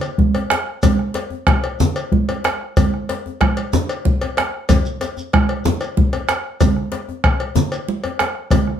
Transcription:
0.01 cowbell, shekere
0.18 bombo low, djembe slap, high conga
0.35 bombo rim, cowbell, djembe tone
0.50 bombo rim, cowbell, djembe slap, high conga
0.67 bombo rim
0.83 bombo rim, bombo low, cowbell, djembe tone, high conga, djembe bass, low conga, shekere
0.99 bombo rim, djembe slap
1.14 cowbell, djembe slap
1.30 djembe tone
1.47 bombo rim, bombo low, cowbell, high conga
1.64 cowbell, high conga
1.80 djembe slap, djembe tone, djembe bass, low conga, shekere
1.96 cowbell, shekere
2.12 bombo low, djembe slap, high conga
2.29 bombo rim, cowbell, djembe tone
2.44 bombo rim, cowbell, djembe slap, high conga
2.61 bombo rim
2.77 bombo rim, bombo low, cowbell, djembe tone, high conga, djembe bass, low conga, shekere
2.94 bombo rim, djembe slap
3.09 cowbell, djembe slap
3.26 djembe tone
3.41 bombo rim, bombo low, cowbell, high conga
3.57 cowbell, high conga
3.73 djembe slap, djembe tone, djembe bass, low conga, shekere
3.89 cowbell, shekere
4.05 bombo low, djembe slap, high conga
4.21 bombo rim, cowbell, djembe tone
4.37 bombo rim, cowbell, djembe slap, high conga
4.54 bombo rim
4.69 bombo rim, bombo low, cowbell, djembe tone, high conga, djembe bass, low conga, shekere
4.85 high conga, shekere
5.01 cowbell, djembe slap, shekere
5.17 djembe tone, shekere
5.33 bombo rim, bombo low, cowbell, djembe slap, high conga
5.49 cowbell
5.65 djembe slap, djembe tone, djembe bass, low conga, shekere
5.81 cowbell, djembe slap, shekere
5.97 bombo low, high conga
6.13 bombo rim, cowbell, djembe tone, high conga
6.29 bombo rim, cowbell, djembe slap, shekere
6.61 bombo rim, bombo low, cowbell, djembe tone, high conga, djembe bass, low conga, shekere
6.76 bombo rim, djembe slap
6.92 cowbell, djembe slap
7.08 djembe tone
7.24 bombo rim, bombo low, cowbell
7.40 cowbell, high conga
7.56 djembe slap, djembe tone, djembe bass, low conga, shekere
7.72 cowbell, shekere
7.88 djembe slap, high conga
8.04 bombo rim, cowbell, djembe tone
8.19 bombo rim, cowbell, djembe slap, high conga
8.35 bombo rim
8.51 bombo rim, bombo low, cowbell, djembe tone, high conga, djembe bass, low conga, shekere
8.67 bombo rim, djembe slap

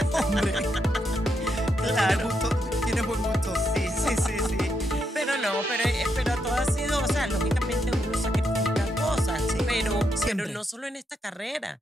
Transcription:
Already playing: A3 E4 A4 D5 E5
0.01 A4, kick, closed hi-hat
0.11 A1, closed hi-hat
0.21 A1 A4 A5, open hi-hat, high woodblock
0.32 A1 A4, closed hi-hat
0.43 kick, snare, closed hi-hat, high woodblock
0.53 A1 A4, closed hi-hat
0.64 A1 A4, open hi-hat
0.74 A1, closed hi-hat, high woodblock
0.84 A4 B4, kick, closed hi-hat
0.95 A1 A4, closed hi-hat, high woodblock
1.05 A1, open hi-hat
1.16 A1 A4, closed hi-hat
1.26 A4 C5, kick, snare, closed hi-hat, high woodblock
1.37 A1, closed hi-hat
1.47 A1 A4, snare, open hi-hat, high woodblock
1.57 A1 A4 E5, closed hi-hat
1.68 kick, closed hi-hat
1.78 A2 A4, closed hi-hat, high woodblock
1.89 A2 A4, open hi-hat
1.99 A2, closed hi-hat, high woodblock
2.09 A4, kick, snare, closed hi-hat
2.20 A1 A4, closed hi-hat
2.30 A2, open hi-hat, high woodblock
2.41 A1 A4, closed hi-hat
2.51 G4 A4 B4, kick, closed hi-hat, high woodblock
2.62 A1, closed hi-hat
2.72 A1 A4, open hi-hat
2.82 A1 A4, closed hi-hat, high woodblock
2.93 C5, kick, snare, closed hi-hat
3.03 A1 A4, closed hi-hat, high woodblock
3.14 A1 A4, open hi-hat
3.24 A1 E5, closed hi-hat
3.34 A4, kick, closed hi-hat, high woodblock
3.45 A1 A4, closed hi-hat
3.55 A1, open hi-hat, high woodblock
3.66 A1 A4, closed hi-hat
3.76 A4, kick, snare, closed hi-hat
3.86 A1, closed hi-hat, high woodblock
3.97 A1 A4, open hi-hat
4.07 A1 A4, closed hi-hat, high woodblock
4.18 A4, kick, closed hi-hat
4.28 A1 A4, closed hi-hat
4.39 A1 A4, open hi-hat, high woodblock
4.49 A1, closed hi-hat
4.59 E4 A4, kick, snare, closed hi-hat, high woodblock
4.70 A1 A4, closed hi-hat
4.80 A1, snare, open hi-hat
4.91 A1 D4 A4, closed hi-hat, high woodblock
5.01 A4, reverse cymbal
5.22 B4
5.32 A4
5.43 B5
5.53 A4
5.64 G4
5.84 A3 E4 A4, kick, closed hi-hat, crash, impact, high woodblock
5.95 A1, open hi-hat
6.05 A1 A4, open hi-hat, high woodblock
6.16 A1 A4, closed hi-hat
6.26 B4, kick, snare, closed hi-hat
6.34 A1 A4, closed hi-hat, high woodblock
6.47 A1 A4, open hi-hat
6.57 A1 D5, closed hi-hat, high woodblock
6.65 A4 E5, kick, closed hi-hat
6.78 A1 A4, closed hi-hat
6.89 A1, open hi-hat, high woodblock
6.99 A1 A4, closed hi-hat
7.09 A4, kick, snare, closed hi-hat, high woodblock
7.20 A1, snare, closed hi-hat
7.30 A1 A4, open hi-hat
7.41 A1 A4, closed hi-hat, high woodblock
7.51 B4, kick, closed hi-hat
7.61 A1 A4, snare, closed hi-hat, high woodblock
7.72 A1 A4, open hi-hat
7.82 A1, closed hi-hat
7.93 A4 C5, kick, snare, closed hi-hat, high woodblock
8.03 A1 A4, closed hi-hat
8.14 A1, open hi-hat, high woodblock
8.24 A1 A4 E5, closed hi-hat
8.34 A4, kick, closed hi-hat
8.45 A2, closed hi-hat, high woodblock
8.55 A2 A4, open hi-hat
8.66 A2 A4, closed hi-hat, high woodblock
8.76 kick, snare, open hi-hat
8.87 A1 A4, closed hi-hat
8.97 A2 A4, open hi-hat, high woodblock
9.07 A1, closed hi-hat
9.18 B3 A4, kick, closed hi-hat, high woodblock
9.28 A1 A4, open hi-hat
9.39 A1, open hi-hat
9.49 A1 A4, closed hi-hat, high woodblock
9.59 A4 B4, kick, snare, closed hi-hat
9.70 A1, closed hi-hat, high woodblock
9.80 A1 A4, open hi-hat
9.91 A1 A4 D5, closed hi-hat
10.01 kick, closed hi-hat, high woodblock
10.11 A1 A4, closed hi-hat
10.22 A1 A4, open hi-hat, high woodblock

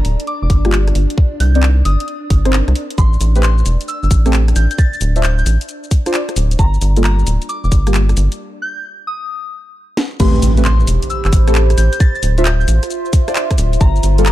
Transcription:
Already playing: D4
0.05 D1, open hi-hat
0.20 closed hi-hat
0.27 D6, closed hi-hat
0.42 F1 D6
0.50 G1, kick, open hi-hat
0.65 G3 A#3 F4 G4, cross-stick, closed hi-hat
0.72 clap
0.88 cross-stick, closed hi-hat
0.95 G1, open hi-hat
1.10 closed hi-hat
1.18 kick
1.40 C2 G6, open hi-hat
1.55 C4 D#4 A#4 D5, closed hi-hat
1.63 clap
1.85 G1 D#6, open hi-hat
2.00 closed hi-hat
2.08 closed hi-hat
2.30 G1, kick, open hi-hat
2.45 C4 D#4 A#4 C5, cross-stick, closed hi-hat
2.53 clap
2.68 C2, cross-stick, closed hi-hat
2.75 open hi-hat
2.90 closed hi-hat
2.98 A1 C6, kick, shaker
3.13 shaker
3.21 A1, open hi-hat, shaker
3.36 A3 C4 G4 B4, closed hi-hat, shaker
3.43 C6, clap, shaker
3.58 shaker
3.66 E1, open hi-hat, shaker
3.81 closed hi-hat, shaker
3.88 E6, closed hi-hat, shaker
4.03 G1 E6, shaker
4.11 A1, kick, open hi-hat, shaker
4.26 A3 C4 G4 A4, cross-stick, closed hi-hat, shaker
4.33 clap, shaker
4.48 cross-stick, closed hi-hat, shaker
4.56 A1 G6, open hi-hat, shaker
4.71 G6, closed hi-hat, shaker
4.78 A6, kick, shaker
4.93 A6, shaker
5.01 D1, open hi-hat, shaker
5.16 D4 F4 C5 E5, closed hi-hat, shaker
5.23 G6, clap, shaker
5.38 G6, shaker
5.46 A1, open hi-hat, shaker
5.61 closed hi-hat, shaker
5.69 closed hi-hat, shaker
5.84 shaker
5.91 kick, open hi-hat, shaker
6.06 D4 F4 C5 D5, cross-stick, closed hi-hat, shaker
6.14 clap, shaker
6.29 cross-stick, closed hi-hat, shaker
6.36 D1, open hi-hat, shaker
6.51 closed hi-hat, shaker
6.59 G1 A#5, kick, shaker
6.74 shaker
6.81 G1, open hi-hat, shaker
6.97 G3 A#3 F4 A4, closed hi-hat, shaker
7.04 A#5, clap, shaker
7.19 shaker
7.27 D1, open hi-hat, shaker
7.42 closed hi-hat, shaker
7.49 D6, closed hi-hat, shaker
7.64 F1 D6, shaker
7.72 G1, kick, open hi-hat, shaker
7.87 G3 A#3 F4 G4, cross-stick, closed hi-hat, shaker
7.94 clap, shaker
8.09 cross-stick, closed hi-hat, shaker
8.17 G1, open hi-hat, shaker
8.32 closed hi-hat, shaker
8.62 G6
9.07 D#6
9.97 snare
10.20 A1 A3 C4 G4 B4 C5 C6, kick, crash, impact, shaker
10.35 shaker
10.42 A1, open hi-hat, shaker
10.57 A3 C4 G4 B4, closed hi-hat, shaker
10.64 C5 B5 C6, clap, shaker
10.80 shaker
10.87 E1, open hi-hat, shaker
11.03 closed hi-hat, shaker
11.10 E6, closed hi-hat, shaker
11.25 G1 E6, clap, shaker
11.33 A1, kick, open hi-hat, shaker
11.48 A3 C4 G4 A4, cross-stick, closed hi-hat, shaker
11.55 clap, shaker
11.70 cross-stick, closed hi-hat, shaker
11.78 A1 G6, open hi-hat, shaker
11.93 G6, closed hi-hat, shaker
12.00 F4 A6, kick, shaker
12.15 A6, shaker
12.23 D1, open hi-hat, shaker
12.36 D4 F4 C5 E5 C6, closed hi-hat, shaker
12.45 G6, clap, shaker
12.60 G6, shaker
12.68 A1, open hi-hat, shaker
12.83 cross-stick, closed hi-hat, shaker
12.90 closed hi-hat, shaker
13.05 shaker
13.13 kick, open hi-hat, shaker
13.28 D4 F4 C5 D5, cross-stick, closed hi-hat, shaker
13.36 clap, shaker
13.51 kick, cross-stick, closed hi-hat, shaker
13.58 D1, open hi-hat, shaker
13.73 closed hi-hat, shaker
13.81 G1 A#5, kick, shaker
13.96 A#4, shaker
14.03 G1, open hi-hat, shaker
14.18 G3 A#3 F4 A4 A5, closed hi-hat, shaker
14.26 A#5, clap, shaker

